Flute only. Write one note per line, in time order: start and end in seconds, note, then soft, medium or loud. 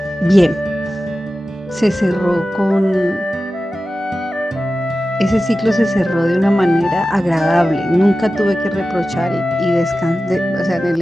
0.00 1.37 D5 medium
1.67 1.91 B4 medium
1.89 2.12 C5 medium
2.10 2.72 B4 medium
2.71 2.82 E5 medium
2.82 2.94 E5 soft
2.93 3.52 D5 medium
3.53 3.73 E5 medium
3.72 3.88 E5 medium
3.72 3.76 F#5 medium
3.86 4.34 F#5 medium
4.32 4.51 D5 medium
4.55 5.72 E5 medium
5.71 6.08 D5 medium
6.06 6.44 C5 medium
6.42 6.62 E5 medium
6.61 6.80 G5 medium
6.82 7.10 A5 medium
7.39 7.62 G5 medium
7.60 7.66 F#5 medium
7.65 7.75 E5 medium
7.73 7.96 F#5 medium
7.99 8.37 F#5 medium
8.36 8.74 D5 medium
8.78 9.16 F#5 medium
9.15 10.36 E5 medium
10.35 10.80 D5 medium
10.78 10.95 C5 medium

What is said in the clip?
bien, se cerró con... Ese ciclo se cerró de una manera agradable. Nunca tuve que reprochar y, descansar, o sea, en el